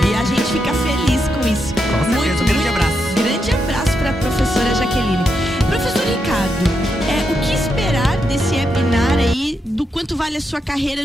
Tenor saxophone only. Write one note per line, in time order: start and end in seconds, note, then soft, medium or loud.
0.00 0.38 B3 loud
0.39 1.10 B3 loud
1.09 1.51 D#4 loud
1.79 2.15 E4 loud
2.13 3.52 G#4 loud
3.88 4.24 E4 loud
4.23 5.29 F#4 loud
5.28 5.64 E4 loud
5.62 5.98 F#4 loud
5.97 6.68 C#4 medium
6.67 7.03 E4 loud
7.01 7.73 D#4 medium
7.71 8.40 C#4 medium
8.41 9.34 A#3 loud